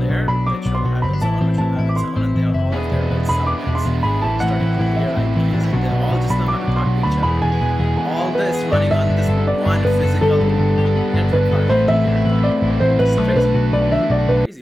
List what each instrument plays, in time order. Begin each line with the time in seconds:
Already playing: clean electric guitar B3 D4
0.10 picked electric bass B1, clean electric guitar F#3
0.28 picked electric bass B1, clean electric guitar D4, upright piano B5
0.47 clean electric guitar F#3, upright piano D6
0.66 picked electric bass B1, clean electric guitar B3
0.75 upright piano C6
0.84 picked electric bass B1, clean electric guitar F#3
1.02 picked electric bass G1, clean electric guitar C4, upright piano B5
1.13 clean electric guitar D4
1.22 picked electric bass A1, clean electric guitar E3 E4, upright piano A5
1.41 picked electric bass A1, clean electric guitar C4
1.58 picked electric bass A1, clean electric guitar E3, upright piano A5
1.78 picked electric bass A1, clean electric guitar E4
1.89 upright piano D6
1.96 clean electric guitar E3, upright piano C6
2.16 picked electric bass A1, clean electric guitar C4
2.35 picked electric bass A1, clean electric guitar E3
2.54 picked electric bass F#1, clean electric guitar E4
2.72 picked electric bass E1, overdriven electric guitar E3 G#3 D4 E4, clean electric guitar B3 G#4
2.92 picked electric bass E1, clean electric guitar D4
3.01 overdriven electric guitar E3 G#3 D4 E4
3.10 picked electric bass E1, clean electric guitar B3
3.28 picked electric bass E1, overdriven electric guitar E3 G#3 D4 E4, clean electric guitar G#4, upright piano B5
3.47 clean electric guitar B3, upright piano D6
3.58 overdriven electric guitar E2 B2 E3 G#3 D4 E4
3.67 picked electric bass E1, clean electric guitar D4
3.75 upright piano C6
3.85 picked electric bass E1, overdriven electric guitar E3 G#3 D4 E4, clean electric guitar B3
4.03 picked electric bass G#1, clean electric guitar G#4, upright piano B5
4.22 picked electric bass A1, clean electric guitar E3 E4, overdriven electric guitar E3 A3 C4 E4, upright piano A5
4.40 picked electric bass A1, clean electric guitar C4, upright piano F#5
4.51 overdriven electric guitar A3 C4 E4
4.60 picked electric bass A1, clean electric guitar E3
4.79 picked electric bass A1, overdriven electric guitar E3 A3 C4 E4, clean electric guitar E4
4.96 clean electric guitar E3, upright piano E5
5.08 overdriven electric guitar A2 E3 A3 C4 E4
5.16 picked electric bass A1, clean electric guitar C4
5.36 picked electric bass A1, clean electric guitar E3, overdriven electric guitar E3 A3 C4 E4
5.54 picked electric bass A1, clean electric guitar D4
5.63 clean electric guitar E4
5.73 picked electric bass B1, clean electric guitar F#3 D4, overdriven electric guitar F#3 B3 D4 F#4
5.92 picked electric bass B1, clean electric guitar B3
6.01 overdriven electric guitar B3 D4 F#4
6.11 picked electric bass B1, clean electric guitar F#3
6.29 picked electric bass B1, overdriven electric guitar F#3 B3 D4 F#4, clean electric guitar D4, upright piano B5
6.48 clean electric guitar F#3, upright piano D6
6.57 overdriven electric guitar B2 F#3 B3 D4 F#4
6.67 picked electric bass B1, clean electric guitar B3
6.76 upright piano C6
6.85 picked electric bass B1, overdriven electric guitar F#3 B3 D4 F#4, clean electric guitar F#3
7.03 picked electric bass D2, clean electric guitar D4, upright piano B5
7.23 picked electric bass E1, overdriven electric guitar E3 G#3 B3 G#4, clean electric guitar E3 G#4, upright piano B5
7.42 picked electric bass E1, clean electric guitar D4, upright piano G#5
7.51 overdriven electric guitar E3 G#3 B3 G#4, clean electric guitar E4
7.61 picked electric bass E1, clean electric guitar B3
7.79 picked electric bass E1, overdriven electric guitar E3 G#3 B3 G#4, clean electric guitar G#4
7.97 clean electric guitar B3, upright piano G#5
8.07 overdriven electric guitar E2 B2 E3 G#3 B3 G#4
8.17 clean electric guitar E4
8.35 overdriven electric guitar E3 G#3 B3 G#4, clean electric guitar B3, upright piano B4
8.54 clean electric guitar G#4
8.72 picked electric bass G1, clean electric guitar G3 A4, overdriven electric guitar G3 B3 D4 A4, upright piano D5
8.91 picked electric bass G1, clean electric guitar B3, upright piano E5
9.01 overdriven electric guitar B3 D4 A4
9.10 picked electric bass G1, clean electric guitar D4
9.28 picked electric bass G1, clean electric guitar A4
9.38 overdriven electric guitar G3 B3 D4 A4
9.47 clean electric guitar B3, upright piano D5
9.66 picked electric bass G1, clean electric guitar D4
9.75 overdriven electric guitar B3 D4 A4
9.85 picked electric bass G1, clean electric guitar B3, upright piano B4
9.94 overdriven electric guitar B3 D4 A4
10.03 picked electric bass F#1, clean electric guitar A4
10.21 picked electric bass G1, overdriven electric guitar G3 B3 D4 A4, clean electric guitar G3 A4, upright piano A4
10.40 picked electric bass G1, clean electric guitar B3
10.49 overdriven electric guitar B3 D4 A4
10.59 picked electric bass G1, clean electric guitar D4
10.77 picked electric bass G1, clean electric guitar G4
10.86 overdriven electric guitar G3 B3 D4 A4, clean electric guitar A4
10.96 clean electric guitar B3
11.14 picked electric bass G1, clean electric guitar D4
11.23 overdriven electric guitar B3 D4 A4
11.33 picked electric bass G1, clean electric guitar B3, upright piano B4
11.41 overdriven electric guitar B3 D4 A4
11.51 picked electric bass G1, clean electric guitar A4
11.69 picked electric bass A1, overdriven electric guitar E3 B3 C4 E4, clean electric guitar A3 B4, upright piano C5
11.88 picked electric bass A1, clean electric guitar C4, upright piano E5
11.96 overdriven electric guitar B3 C4 E4
12.07 picked electric bass A1, clean electric guitar D4
12.17 clean electric guitar E4
12.25 picked electric bass A1, clean electric guitar B4
12.33 overdriven electric guitar A2 E3 B3 C4 E4
12.43 clean electric guitar C4, upright piano D5
12.62 picked electric bass A1, clean electric guitar E4
12.71 overdriven electric guitar B3 C4 E4
12.80 picked electric bass A1, clean electric guitar C4, upright piano C5
12.89 overdriven electric guitar B3 C4 E4, upright piano C5
12.99 picked electric bass A1, clean electric guitar B4, upright piano B4
13.16 picked electric bass B1, overdriven electric guitar F#3 A3 D4 A4, clean electric guitar A3 B4
13.28 upright piano C5
13.36 picked electric bass B1, clean electric guitar D4, upright piano B4
13.44 overdriven electric guitar A3 D4 A4
13.54 picked electric bass B1, clean electric guitar F#4
13.73 picked electric bass B1, clean electric guitar B4, upright piano D5
13.82 overdriven electric guitar B2 F#3 A3 D4 A4
13.91 clean electric guitar D4, upright piano E5
14.10 picked electric bass B1, clean electric guitar F#4, upright piano D5
14.19 overdriven electric guitar A3 D4 A4
14.28 picked electric bass B1, clean electric guitar D4, upright piano B4
14.38 overdriven electric guitar A3 D4 A4